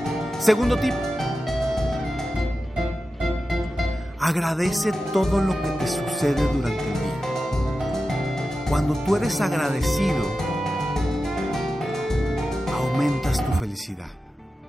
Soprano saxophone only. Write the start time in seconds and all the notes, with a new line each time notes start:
0.05 A#4
0.62 D5
1.19 G5
1.47 E5
1.99 G5
2.04 F5
2.36 F5
2.77 F5
3.21 F5
3.50 F5
3.79 F5
5.15 F5
5.23 D#5
5.80 D5
6.38 C5
6.67 A4
6.96 A#4
7.23 C5
7.80 E5
8.10 F5
9.83 C5
10.41 B4
10.97 A4
11.25 F4
11.54 G4
11.81 A4
12.39 A#4
12.68 C5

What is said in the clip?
Segundo tip. Agradece todo lo que te sucede durante el día. Cuando tú eres agradecido, aumentas tu felicidad.